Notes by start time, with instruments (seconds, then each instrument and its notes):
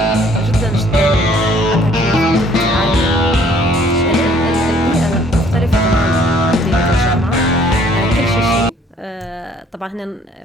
Already playing: distorted electric guitar A2 A3
0.14 fingered electric bass A1, distorted electric guitar A2, closed hi-hat
0.32 fingered electric bass A1, distorted electric guitar A2
0.54 fingered electric bass A1, distorted electric guitar A2, kick, closed hi-hat
0.73 fingered electric bass A1, distorted electric guitar A2
0.94 fingered electric bass D2, distorted electric guitar D3 D4, kick, closed hi-hat
1.14 fingered electric bass A1, distorted electric guitar A2 A3, kick
1.34 closed hi-hat
1.73 fingered electric bass A1, distorted electric guitar A2, high tom
1.93 fingered electric bass A#1, distorted electric guitar A#2 A#3
2.13 fingered electric bass E2, distorted electric guitar E3 E4, mid tom
2.33 fingered electric bass A1, distorted electric guitar A2, snare
2.54 fingered electric bass A#1, distorted electric guitar A#2 A#3, snare
2.74 floor tom
2.94 fingered electric bass E1, distorted electric guitar E2 E3, kick, closed hi-hat
3.33 fingered electric bass F1, distorted electric guitar F2 F3, kick, closed hi-hat
3.74 closed hi-hat
4.12 fingered electric bass E1, distorted electric guitar E2 E3, snare, closed hi-hat
4.54 closed hi-hat
4.92 fingered electric bass E1, distorted electric guitar E2, closed hi-hat
5.12 fingered electric bass E1, distorted electric guitar E2
5.33 fingered electric bass E1, distorted electric guitar E2, kick, closed hi-hat
5.53 fingered electric bass E1, distorted electric guitar E2
5.72 fingered electric bass A1, distorted electric guitar A2 A3, kick, closed hi-hat
5.92 fingered electric bass E1, distorted electric guitar E2 E3, kick
6.13 closed hi-hat
6.52 fingered electric bass E1, distorted electric guitar E2, snare, closed hi-hat
6.72 fingered electric bass F1, distorted electric guitar F2 F3, kick
6.92 fingered electric bass B1, distorted electric guitar B2 B3, kick, closed hi-hat
7.12 fingered electric bass E1, distorted electric guitar E2
7.32 fingered electric bass F1, distorted electric guitar F2 F3, closed hi-hat
7.71 fingered electric bass A1, distorted electric guitar A2 A3, kick, closed hi-hat
8.10 fingered electric bass A#1, distorted electric guitar A#2 A#3, kick, closed hi-hat
8.52 closed hi-hat